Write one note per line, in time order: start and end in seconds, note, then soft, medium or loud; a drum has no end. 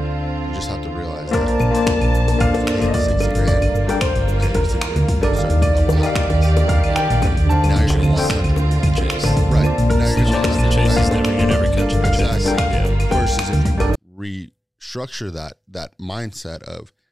0.00 1.31 D2 medium
0.00 1.28 D3 medium
0.00 1.31 D3 medium
0.00 1.31 C4 medium
0.00 1.29 D4 medium
0.00 1.31 F4 medium
0.00 1.30 A4 medium
0.00 0.76 C5 medium
0.00 1.31 C5 medium
0.00 1.32 F5 medium
0.00 1.34 A5 medium
1.27 1.33 C5 medium
1.31 1.68 A#3 loud
1.31 3.19 A#3 medium
1.31 3.19 D4 medium
1.31 1.68 F4 medium
1.31 2.44 A#4 medium
1.31 1.69 C5 medium
1.31 1.69 D5 loud
1.31 3.19 A5 medium
1.31 1.69 A5 medium
1.31 kick medium
1.31 open hi-hat medium
1.31 cabasa soft
1.48 open hi-hat soft
1.60 1.69 A#1 medium
1.60 high bongo soft
1.60 cabasa medium
1.60 claves medium
1.71 2.35 A#3 medium
1.71 2.36 F4 medium
1.71 2.37 A5 medium
1.71 open hi-hat soft
1.75 2.38 C5 medium
1.75 2.39 D5 medium
1.75 cabasa soft
1.87 finger snap medium
1.87 kick loud
1.87 open hi-hat medium
1.87 high bongo medium
1.87 cabasa soft
2.01 2.33 A#1 loud
2.01 open hi-hat soft
2.01 claves medium
2.14 cabasa medium
2.28 open hi-hat soft
2.28 high bongo medium
2.28 cabasa soft
2.38 2.49 A#1 loud
2.38 2.77 A#3 medium
2.38 2.78 F4 medium
2.38 2.78 A4 medium
2.38 2.78 C5 medium
2.38 2.79 D5 medium
2.38 2.84 F5 loud
2.38 kick loud
2.38 open hi-hat medium
2.38 cabasa soft
2.38 claves medium
2.54 open hi-hat soft
2.54 high bongo medium
2.67 finger snap medium
2.67 cabasa medium
2.80 2.89 F1 loud
2.80 2.90 A#3 medium
2.80 2.90 F4 medium
2.80 2.90 A4 medium
2.80 2.91 C5 medium
2.80 2.91 D5 medium
2.80 open hi-hat soft
2.80 cabasa soft
2.80 claves medium
2.87 2.94 D#5 medium
2.94 3.46 D5 medium
2.94 kick medium
2.94 open hi-hat medium
2.94 high bongo medium
2.94 cabasa soft
3.08 3.24 G1 medium
3.08 open hi-hat soft
3.17 3.83 G3 medium
3.17 5.60 G3 medium
3.17 5.59 A#3 loud
3.17 3.84 D4 medium
3.17 5.59 F4 medium
3.17 3.85 A4 medium
3.17 high bongo medium
3.17 claves medium
3.21 3.86 A#4 medium
3.21 3.87 F5 medium
3.21 cabasa medium
3.35 3.67 G1 medium
3.35 open hi-hat soft
3.35 cabasa soft
3.47 4.03 D5 loud
3.47 kick loud
3.47 open hi-hat medium
3.47 cabasa soft
3.62 open hi-hat soft
3.62 high bongo medium
3.62 claves medium
3.74 3.83 G1 medium
3.74 cabasa medium
3.87 3.97 G3 medium
3.87 3.97 D4 medium
3.87 3.98 A4 medium
3.87 3.98 A#4 medium
3.87 3.98 G5 loud
3.87 open hi-hat soft
3.87 high bongo medium
3.87 cabasa soft
4.01 4.56 C5 medium
4.01 finger snap medium
4.01 kick loud
4.01 open hi-hat medium
4.01 cabasa soft
4.01 claves medium
4.15 4.47 G1 loud
4.15 open hi-hat soft
4.28 high bongo medium
4.28 cabasa medium
4.42 open hi-hat soft
4.42 cabasa soft
4.42 claves medium
4.54 4.64 G1 medium
4.54 5.31 A#4 medium
4.54 kick loud
4.54 open hi-hat medium
4.54 high bongo medium
4.54 cabasa soft
4.69 open hi-hat soft
4.81 finger snap medium
4.81 cabasa medium
4.81 claves medium
4.96 5.04 D2 loud
4.96 open hi-hat soft
4.96 high bongo soft
4.96 cabasa soft
5.08 kick loud
5.08 open hi-hat medium
5.08 cabasa soft
5.21 5.38 G1 medium
5.21 5.31 G3 loud
5.21 5.32 D4 medium
5.21 5.32 A4 medium
5.21 5.32 A#4 medium
5.21 5.33 D5 loud
5.21 open hi-hat soft
5.21 high bongo medium
5.21 claves medium
5.32 5.98 D#3 medium
5.32 5.99 D#4 medium
5.32 6.00 G4 medium
5.36 6.01 D5 medium
5.36 6.01 F5 medium
5.36 cabasa medium
5.49 5.81 D#2 medium
5.49 open hi-hat soft
5.49 cabasa soft
5.62 7.74 D#3 medium
5.62 7.74 G4 medium
5.62 7.74 D5 medium
5.62 6.72 D5 medium
5.62 kick loud
5.62 open hi-hat medium
5.62 high bongo medium
5.62 cabasa soft
5.62 claves medium
5.77 open hi-hat soft
5.88 5.97 D#2 medium
5.88 high bongo medium
5.88 cabasa medium
6.00 6.64 D#3 medium
6.00 6.65 D#4 medium
6.00 6.66 G4 medium
6.00 open hi-hat soft
6.00 claves medium
6.04 6.67 D5 medium
6.04 6.68 F5 loud
6.04 cabasa soft
6.15 finger snap medium
6.15 kick loud
6.15 open hi-hat medium
6.15 cabasa soft
6.30 6.61 D#2 loud
6.30 open hi-hat soft
6.30 high bongo medium
6.42 cabasa medium
6.42 claves medium
6.57 open hi-hat soft
6.57 high bongo medium
6.57 cabasa soft
6.67 6.78 D#2 loud
6.67 7.06 D#3 medium
6.67 7.06 D#4 medium
6.67 7.07 G4 medium
6.67 7.07 D5 medium
6.67 6.94 F5 medium
6.67 7.07 F5 medium
6.67 kick loud
6.67 open hi-hat medium
6.67 cabasa soft
6.84 open hi-hat soft
6.84 claves medium
6.96 7.51 G5 loud
6.96 finger snap medium
6.96 high bongo soft
6.96 cabasa medium
7.08 7.18 A#1 loud
7.08 7.18 D#3 medium
7.08 7.19 D#4 medium
7.08 7.19 G4 medium
7.08 7.19 D5 medium
7.08 7.20 F5 medium
7.08 open hi-hat soft
7.08 cabasa soft
7.22 kick loud
7.22 open hi-hat medium
7.22 high bongo medium
7.22 cabasa soft
7.22 claves medium
7.37 7.53 D#2 medium
7.37 open hi-hat soft
7.45 8.12 D3 medium
7.45 8.13 D4 medium
7.45 8.14 A4 medium
7.45 7.99 A5 loud
7.50 8.15 C5 medium
7.50 8.15 F5 medium
7.50 cabasa medium
7.63 7.95 D2 loud
7.63 open hi-hat soft
7.63 high bongo medium
7.63 cabasa soft
7.63 claves medium
7.76 9.88 D3 medium
7.76 9.88 C4 medium
7.76 9.88 F4 medium
7.76 kick loud
7.76 open hi-hat soft
7.76 cabasa soft
7.90 open hi-hat soft
7.90 high bongo medium
8.03 8.12 D2 medium
8.03 cabasa medium
8.03 claves medium
8.16 8.25 D3 medium
8.16 8.26 D4 medium
8.16 8.26 A4 medium
8.16 8.27 C5 medium
8.16 8.27 G5 loud
8.16 open hi-hat soft
8.16 cabasa soft
8.30 finger snap medium
8.30 kick loud
8.30 open hi-hat medium
8.30 high bongo soft
8.30 cabasa soft
8.44 8.76 D2 loud
8.44 open hi-hat soft
8.44 claves medium
8.56 high bongo medium
8.56 cabasa medium
8.71 open hi-hat soft
8.71 cabasa soft
8.83 8.92 D2 loud
8.83 kick loud
8.83 open hi-hat medium
8.83 cabasa soft
8.83 claves medium
8.98 open hi-hat soft
8.98 high bongo medium
9.10 finger snap medium
9.10 cabasa medium
9.23 9.32 A1 medium
9.23 9.60 D3 medium
9.23 9.60 D4 medium
9.23 9.61 A4 medium
9.23 9.61 C5 medium
9.23 9.61 A5 medium
9.23 open hi-hat soft
9.23 high bongo medium
9.23 cabasa soft
9.23 claves medium
9.37 kick loud
9.37 open hi-hat medium
9.37 cabasa soft
9.51 9.67 D2 medium
9.51 open hi-hat soft
9.60 10.26 A#3 medium
9.60 10.27 F4 medium
9.60 10.28 A5 medium
9.60 claves medium
9.64 10.29 C5 medium
9.64 10.30 D5 medium
9.64 high bongo medium
9.64 cabasa medium
9.78 10.10 A#1 medium
9.78 open hi-hat soft
9.78 cabasa soft
9.90 11.76 A#3 medium
9.90 11.76 D4 medium
9.90 11.00 A#4 medium
9.90 11.76 A5 medium
9.90 kick loud
9.90 open hi-hat medium
9.90 cabasa soft
10.05 open hi-hat soft
10.17 10.26 A#1 medium
10.17 high bongo medium
10.17 cabasa medium
10.17 claves medium
10.28 10.93 A#3 medium
10.28 10.93 F4 medium
10.28 10.94 A5 medium
10.28 open hi-hat soft
10.33 10.95 C5 medium
10.33 10.96 D5 loud
10.33 cabasa soft
10.44 finger snap medium
10.44 kick loud
10.44 open hi-hat medium
10.44 high bongo medium
10.44 cabasa soft
10.58 10.90 A#1 loud
10.58 open hi-hat soft
10.58 claves medium
10.71 cabasa medium
10.85 open hi-hat soft
10.85 high bongo medium
10.85 cabasa soft
10.96 11.07 A#1 medium
10.96 11.34 A#3 medium
10.96 11.35 F4 medium
10.96 11.35 A4 medium
10.96 11.36 C5 medium
10.96 11.36 D5 medium
10.96 11.52 F5 loud
10.96 kick loud
10.96 open hi-hat medium
10.96 cabasa soft
10.96 claves medium
11.11 open hi-hat soft
11.11 high bongo medium
11.25 finger snap medium
11.25 cabasa medium
11.37 11.46 F1 loud
11.37 11.47 A#3 medium
11.37 11.47 F4 medium
11.37 11.48 A4 medium
11.37 11.48 C5 medium
11.37 11.49 D5 medium
11.37 open hi-hat soft
11.37 cabasa soft
11.37 claves medium
11.50 12.00 D5 loud
11.50 kick loud
11.50 open hi-hat medium
11.50 high bongo medium
11.50 cabasa soft
11.66 11.81 G1 medium
11.66 open hi-hat soft
11.75 12.41 G3 medium
11.75 13.96 G3 medium
11.75 13.96 A#3 medium
11.75 12.42 D4 medium
11.75 13.96 F4 medium
11.75 12.43 A4 medium
11.75 high bongo medium
11.75 claves medium
11.79 12.43 A#4 medium
11.79 12.44 F5 medium
11.79 cabasa medium
11.92 12.24 G1 medium
11.92 open hi-hat soft
11.92 cabasa soft
12.04 12.56 F5 loud
12.04 kick medium
12.04 open hi-hat medium
12.04 cabasa soft
12.19 open hi-hat soft
12.19 high bongo medium
12.19 claves medium
12.31 12.40 G1 loud
12.31 cabasa medium
12.44 12.54 G3 medium
12.44 12.54 D4 medium
12.44 12.55 A4 medium
12.44 12.55 A#4 medium
12.44 12.56 G5 loud
12.44 open hi-hat soft
12.44 high bongo medium
12.44 cabasa soft
12.58 13.08 F5 loud
12.58 finger snap medium
12.58 kick loud
12.58 open hi-hat medium
12.58 cabasa soft
12.58 claves medium
12.73 13.04 G1 loud
12.73 open hi-hat soft
12.85 high bongo medium
12.85 cabasa medium
13.00 open hi-hat soft
13.00 cabasa soft
13.00 claves medium
13.11 13.21 G1 loud
13.11 13.88 G5 loud
13.11 kick medium
13.11 open hi-hat medium
13.11 high bongo medium
13.11 cabasa soft
13.27 open hi-hat soft
13.39 finger snap medium
13.39 cabasa medium
13.39 claves medium
13.53 13.61 D2 loud
13.53 open hi-hat soft
13.53 high bongo soft
13.53 cabasa soft
13.65 kick loud
13.65 open hi-hat medium
13.65 cabasa soft
13.78 13.96 G1 medium
13.78 13.88 G3 loud
13.78 13.89 D4 medium
13.78 13.89 A4 medium
13.78 13.89 A#4 medium
13.78 13.90 D5 loud
13.78 open hi-hat soft
13.78 high bongo medium
13.78 claves medium
13.89 13.96 D#3 medium
13.89 13.96 D#4 medium
13.89 13.96 G4 medium